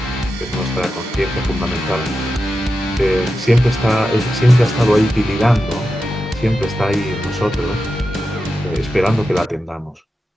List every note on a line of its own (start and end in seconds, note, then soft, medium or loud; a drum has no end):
0.00 0.21 C2 loud
0.00 0.22 C3 medium
0.00 0.22 G3 loud
0.00 0.23 C4 loud
0.23 kick loud
0.23 crash medium
0.52 0.81 C2 medium
0.52 0.78 C3 medium
0.52 0.78 G3 medium
0.52 crash medium
0.83 muted picked electric bass stroke soft
0.83 muted overdriven electric guitar stroke medium
0.83 muted distorted electric guitar stroke medium
0.83 snare loud
0.83 crash medium
1.14 1.43 C2 loud
1.14 1.44 C3 medium
1.14 1.45 G3 loud
1.14 1.45 C4 loud
1.14 kick loud
1.14 crash medium
1.45 1.73 C2 medium
1.45 1.69 C3 medium
1.45 1.70 G3 medium
1.45 kick medium
1.45 crash medium
1.75 2.03 D#2 medium
1.75 2.05 D#3 medium
1.75 2.05 A#3 medium
1.75 2.05 D#4 loud
1.75 crash medium
2.05 2.34 C2 medium
2.05 2.35 C3 medium
2.05 2.34 G3 medium
2.05 2.36 C4 medium
2.05 snare loud
2.05 crash medium
2.36 2.93 G2 medium
2.36 2.96 G3 medium
2.36 2.96 D4 loud
2.36 2.96 G4 loud
2.36 kick loud
2.36 crash medium
2.66 kick loud
2.66 crash medium
2.97 3.25 C2 medium
2.97 3.26 C3 medium
2.97 3.27 G3 loud
2.97 3.27 C4 loud
2.97 kick loud
2.97 crash medium
3.27 snare loud
3.27 crash medium
3.57 3.86 C2 loud
3.57 3.87 C3 medium
3.57 3.88 G3 loud
3.57 3.88 C4 loud
3.57 kick loud
3.57 crash medium
3.89 4.17 A#2 medium
3.89 4.18 A#3 medium
3.89 4.18 F4 medium
3.89 4.19 A#4 medium
3.89 snare medium
4.19 4.47 C2 medium
4.19 4.49 C3 medium
4.19 4.49 G3 medium
4.19 4.49 C4 medium
4.19 snare medium
4.49 4.78 D2 medium
4.49 4.79 D3 medium
4.49 4.79 A3 medium
4.49 4.79 D4 medium
4.49 snare medium
4.65 snare medium
4.80 5.08 C2 medium
4.80 5.09 C3 medium
4.80 5.10 G3 medium
4.80 5.10 C4 loud
4.80 snare loud
4.95 snare medium
5.10 5.30 G1 medium
5.10 5.39 G2 medium
5.10 5.39 D3 medium
5.10 5.40 G3 medium
5.10 kick loud
5.10 ride medium
5.40 5.60 G1 medium
5.40 5.68 G2 medium
5.40 5.68 D3 medium
5.40 6.00 D5 medium
5.40 ride medium
5.56 kick medium
5.71 5.91 G1 medium
5.71 5.99 G2 medium
5.71 5.99 D3 medium
5.71 snare loud
5.71 ride medium
6.01 6.22 G1 medium
6.01 6.29 G2 medium
6.01 6.30 D3 medium
6.01 6.31 A#4 medium
6.01 ride medium
6.32 6.52 G1 medium
6.32 6.60 G2 medium
6.32 6.60 D3 medium
6.32 6.62 C5 medium
6.32 kick loud
6.32 ride medium
6.62 6.82 G1 medium
6.62 6.90 G2 medium
6.62 6.91 D3 medium
6.62 8.42 A#4 medium
6.62 ride medium
6.92 7.13 G1 medium
6.92 7.21 G2 medium
6.92 7.21 D3 medium
6.92 snare medium
6.92 ride medium
7.23 7.44 G1 medium
7.23 7.51 G2 medium
7.23 7.51 D3 medium
7.23 ride medium
7.53 7.74 G1 medium
7.53 7.82 G2 medium
7.53 7.83 D3 medium
7.53 7.83 G3 loud
7.53 kick loud
7.53 ride medium
7.84 8.04 G1 medium
7.84 8.12 G2 medium
7.84 8.12 D3 medium
7.84 ride medium
8.00 kick medium
8.14 8.35 G1 medium
8.14 8.43 G2 medium
8.14 8.43 D3 medium
8.14 snare loud
8.14 ride medium
8.45 8.66 G1 medium
8.45 8.73 G2 medium
8.45 8.73 D3 medium
8.45 ride medium
8.76 8.96 D2 medium
8.76 9.03 G2 medium
8.76 9.04 D3 medium
8.76 kick loud
8.76 ride loud
9.06 9.27 G1 medium
9.06 9.34 G2 medium
9.06 9.35 D3 medium
9.06 ride medium
9.36 9.45 D2 medium
9.36 9.45 G2 medium
9.36 9.45 D3 medium
9.36 snare loud
9.36 ride medium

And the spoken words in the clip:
que es nuestra conciencia fundamental, eh, siempre, está, siempre ha estado ahí tililando, siempre está ahí en nosotros, esperando que la atendamos.